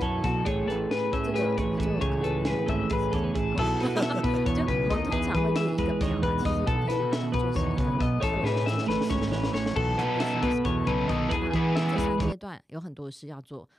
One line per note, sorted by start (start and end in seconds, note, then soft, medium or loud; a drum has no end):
0.00 0.19 F#2 medium
0.00 0.45 B2 medium
0.00 0.49 B3 medium
0.00 1.12 E4 medium
0.00 0.24 F#4 medium
0.00 0.68 A4 medium
0.00 0.24 C#5 medium
0.00 kick medium
0.00 closed hi-hat medium
0.24 0.41 B2 loud
0.24 0.44 F#3 medium
0.24 0.44 F#4 soft
0.24 0.45 A4 medium
0.24 kick medium
0.24 snare soft
0.24 closed hi-hat medium
0.45 0.64 A1 medium
0.45 2.00 A2 medium
0.45 0.92 G#4 medium
0.45 0.68 C#5 medium
0.45 kick loud
0.45 closed hi-hat medium
0.68 0.85 A1 medium
0.68 0.91 A4 medium
0.68 1.57 B4 medium
0.68 closed hi-hat medium
0.91 1.33 G#4 medium
0.91 1.13 B4 medium
0.91 snare loud
0.91 closed hi-hat medium
1.12 1.59 A2 medium
1.12 2.04 A3 medium
1.12 2.27 C#4 medium
1.12 1.36 E5 medium
1.12 kick medium
1.12 closed hi-hat medium
1.34 1.77 G#4 medium
1.34 1.57 B4 medium
1.34 closed hi-hat medium
1.57 1.74 A1 medium
1.57 2.04 B4 medium
1.57 1.79 C#5 medium
1.57 kick medium
1.57 closed hi-hat medium
1.78 1.97 A1 medium
1.78 3.34 E3 medium
1.78 1.99 G#4 soft
1.78 2.02 A4 medium
1.78 kick medium
1.78 closed hi-hat medium
2.01 2.53 C#2 medium
2.01 3.57 A2 medium
2.01 2.44 G#4 medium
2.01 2.24 C#5 medium
2.01 kick loud
2.01 closed hi-hat medium
2.23 2.47 A4 medium
2.23 3.11 B4 medium
2.23 closed hi-hat medium
2.45 2.89 G#4 medium
2.45 2.69 B4 medium
2.45 snare loud
2.45 closed hi-hat medium
2.66 2.85 G#1 medium
2.66 3.54 A3 medium
2.66 3.54 C#4 medium
2.66 2.91 E5 medium
2.66 kick medium
2.66 closed hi-hat medium
2.90 3.08 A1 medium
2.90 3.33 G#4 medium
2.90 3.14 B4 medium
2.90 kick loud
2.90 closed hi-hat medium
3.12 3.30 E2 medium
3.12 3.24 A4 medium
3.12 3.37 C#5 medium
3.12 kick medium
3.12 closed hi-hat medium
3.24 3.57 B4 medium
3.34 3.53 A1 medium
3.34 3.54 E3 medium
3.34 3.54 G#4 medium
3.34 3.58 A4 medium
3.34 kick medium
3.34 closed hi-hat medium
3.58 3.75 B1 loud
3.58 4.44 B2 medium
3.58 4.23 B3 medium
3.58 6.01 E4 medium
3.58 3.79 F#4 medium
3.58 3.80 A4 medium
3.58 5.13 A4 medium
3.58 kick loud
3.58 crash loud
3.80 5.10 F#4 medium
3.80 4.02 B4 medium
3.80 closed hi-hat medium
4.02 4.25 E5 medium
4.02 snare loud
4.02 closed hi-hat loud
4.23 4.41 B2 medium
4.23 5.78 B3 medium
4.23 4.46 B4 medium
4.23 kick medium
4.23 closed hi-hat medium
4.45 4.63 E2 medium
4.45 4.67 B2 medium
4.45 4.68 C#5 medium
4.45 kick loud
4.45 closed hi-hat loud
4.67 4.85 B1 medium
4.67 4.90 C#3 medium
4.67 4.90 B4 medium
4.67 kick medium
4.67 closed hi-hat medium
4.90 5.07 D#2 medium
4.90 5.12 D#3 medium
4.90 5.12 D#5 medium
4.90 kick medium
4.90 snare soft
4.90 closed hi-hat medium
5.11 5.29 E2 loud
5.11 7.03 E3 medium
5.11 5.34 G#4 medium
5.11 6.22 B4 medium
5.11 kick loud
5.11 closed hi-hat medium
5.34 5.68 E3 medium
5.34 6.66 G#4 medium
5.34 5.57 B4 medium
5.34 kick medium
5.34 closed hi-hat medium
5.56 5.78 E5 medium
5.56 snare loud
5.56 closed hi-hat loud
5.78 5.87 E2 medium
5.78 6.64 G#3 medium
5.78 6.01 B4 medium
5.78 kick medium
5.78 closed hi-hat medium
6.01 6.23 D#2 loud
6.01 6.44 D#4 medium
6.01 6.23 C#5 medium
6.01 kick loud
6.01 snare soft
6.01 closed hi-hat medium
6.22 6.39 E2 medium
6.22 6.64 B2 medium
6.22 6.64 B4 medium
6.22 6.45 B4 medium
6.22 kick medium
6.22 closed hi-hat medium
6.45 6.62 E2 medium
6.45 6.64 D#4 medium
6.45 6.67 D#5 medium
6.45 kick medium
6.45 snare soft
6.45 closed hi-hat medium
6.66 6.84 B1 loud
6.66 7.76 B2 medium
6.66 8.21 A4 medium
6.66 6.88 A4 loud
6.66 kick loud
6.66 closed hi-hat medium
6.88 7.00 E4 medium
6.88 7.11 B4 medium
6.88 snare soft
6.88 closed hi-hat medium
7.00 8.21 F#4 medium
7.13 7.34 E5 medium
7.13 snare loud
7.13 closed hi-hat loud
7.32 7.51 B2 medium
7.32 8.18 B3 medium
7.32 7.56 B4 medium
7.32 kick medium
7.32 closed hi-hat medium
7.55 7.72 E2 medium
7.55 7.77 D#3 medium
7.55 7.79 C#5 medium
7.55 kick loud
7.55 closed hi-hat loud
7.77 7.94 B1 medium
7.77 7.99 C#3 medium
7.77 8.01 B4 medium
7.77 kick medium
7.77 closed hi-hat medium
7.99 8.17 B1 medium
7.99 8.20 B2 medium
7.99 8.22 D#5 medium
7.99 kick medium
7.99 closed hi-hat medium
8.20 8.39 A1 loud
8.20 9.75 A2 medium
8.20 8.44 A4 medium
8.20 9.31 C#5 medium
8.20 kick loud
8.20 closed hi-hat loud
8.43 8.76 A2 medium
8.43 9.74 G#4 medium
8.43 8.66 B4 medium
8.43 snare medium
8.56 snare medium
8.66 8.88 E5 medium
8.66 snare medium
8.78 snare medium
8.87 8.96 A1 medium
8.87 9.73 A3 medium
8.87 9.09 B4 medium
8.87 snare medium
9.01 snare medium
9.09 9.31 G#1 loud
9.09 9.52 C#4 medium
9.09 9.33 C#5 medium
9.09 kick loud
9.09 snare medium
9.21 snare medium
9.31 9.48 A1 medium
9.31 10.01 E3 medium
9.31 9.54 B4 medium
9.31 9.73 C#5 medium
9.31 snare medium
9.43 snare medium
9.53 9.70 A1 medium
9.53 9.73 C#4 medium
9.53 9.76 C#5 medium
9.53 snare medium
9.66 snare medium
9.75 9.93 B1 loud
9.75 10.63 B2 medium
9.75 9.98 A4 medium
9.75 11.29 A4 medium
9.75 kick loud
9.75 crash loud
9.98 10.19 F#3 medium
9.98 10.21 B3 medium
9.98 10.20 D#4 medium
9.98 11.28 F#4 medium
9.98 10.21 A4 medium
9.98 10.20 B4 medium
9.98 closed hi-hat medium
10.20 10.49 F#3 medium
10.20 10.50 B3 medium
10.20 10.50 D#4 medium
10.20 10.50 A4 medium
10.20 10.43 E5 medium
10.20 snare loud
10.20 closed hi-hat loud
10.42 10.60 B2 medium
10.42 11.95 B3 medium
10.42 10.65 B4 medium
10.42 kick medium
10.42 closed hi-hat medium
10.64 10.82 E2 medium
10.64 10.84 B2 medium
10.64 10.87 C#5 medium
10.64 kick loud
10.64 closed hi-hat medium
10.85 11.04 B1 medium
10.85 11.08 C#3 medium
10.85 11.09 B3 medium
10.85 11.10 D#4 medium
10.85 11.09 A4 medium
10.85 11.09 B4 medium
10.85 kick medium
10.85 closed hi-hat medium
10.89 11.09 F#3 medium
11.07 11.26 B1 medium
11.07 11.29 D#3 medium
11.07 11.32 F#3 medium
11.07 11.32 B3 medium
11.07 11.31 D#5 medium
11.07 kick medium
11.07 closed hi-hat medium
11.11 11.32 D#4 medium
11.11 11.33 A4 medium
11.29 11.48 E2 loud
11.29 12.18 E3 medium
11.29 11.54 G#4 medium
11.29 12.33 B4 medium
11.29 kick loud
11.29 closed hi-hat loud
11.51 11.87 E3 medium
11.51 12.33 G#4 medium
11.51 11.76 B4 medium
11.51 kick medium
11.51 closed hi-hat medium
11.55 11.75 G#3 medium
11.55 11.76 B3 medium
11.55 11.75 E4 medium
11.55 11.76 G#4 medium
11.76 12.04 G#3 medium
11.76 12.05 B3 medium
11.76 12.05 E4 medium
11.76 12.05 G#4 medium
11.76 11.97 E5 medium
11.76 snare loud
11.76 closed hi-hat loud
11.95 12.07 E2 medium
11.95 12.33 G#3 medium
11.95 12.20 B4 medium
11.95 kick medium
11.95 closed hi-hat medium
12.18 12.33 D#2 loud
12.18 12.33 E3 medium
12.18 12.33 C#5 medium
12.18 kick loud
12.18 snare soft
12.18 closed hi-hat medium